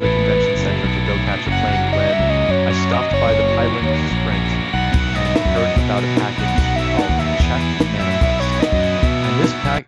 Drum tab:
HH |----------------|----------------|----------------|x-xxx-x-x-x-x-xx|
SD |----------------|----------------|----------------|-o--o-------o---|
BD |----------------|----------------|----------------|o----o--o-------|

HH |x-x-x-x-x-x-x-xx|x-xxx-x-x-x-x-xx|
SD |----o-------o---|----o-------o---|
BD |o----o--o-------|o----o--o-------|